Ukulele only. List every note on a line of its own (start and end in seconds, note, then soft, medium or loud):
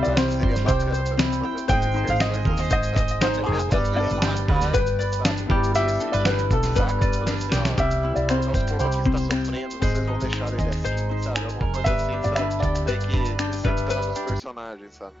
0.00 0.16 C4 medium
0.00 1.43 E4 medium
0.00 0.65 G4 medium
0.17 1.17 C4 medium
0.66 1.68 G4 medium
0.92 1.67 C5 medium
1.17 1.74 C4 medium
1.43 1.74 E4 medium
1.68 2.69 C5 medium
1.94 2.19 D#4 medium
2.21 3.20 D#4 medium
2.71 3.72 C5 medium
2.96 3.77 D#5 medium
3.21 3.77 D#4 medium
3.46 3.73 G#4 medium
3.73 4.73 B4 medium
3.97 4.21 D4 medium
4.22 5.25 D4 medium
4.73 5.50 B4 medium
4.99 7.01 D5 medium
5.25 6.01 D4 medium
5.51 5.75 G4 medium
5.75 7.51 G4 medium
6.01 6.25 D4 medium
6.27 6.82 D4 medium
6.75 7.83 B4 medium
7.01 7.83 D5 medium
7.26 7.83 D4 medium
7.52 7.76 G4 medium
7.78 8.79 G4 medium
8.05 9.88 E4 medium
8.30 9.05 C4 medium
8.54 9.80 C5 medium
8.81 9.81 G4 medium
9.05 9.30 C4 medium
9.31 9.87 C4 medium
9.82 10.83 C5 medium
10.07 11.91 G#4 medium
10.33 11.10 D#4 medium
10.59 11.91 D#5 medium
10.84 11.86 C5 medium
11.11 11.35 D#4 medium
11.36 11.92 D#4 medium
11.87 12.88 B4 medium
12.13 14.16 G4 medium
12.39 13.14 D4 medium
12.64 12.87 D5 medium
12.88 13.65 B4 medium
13.14 13.39 D4 medium
13.39 14.40 D4 medium
13.65 13.89 B4 medium
13.90 14.15 B4 medium
14.16 14.40 G4 medium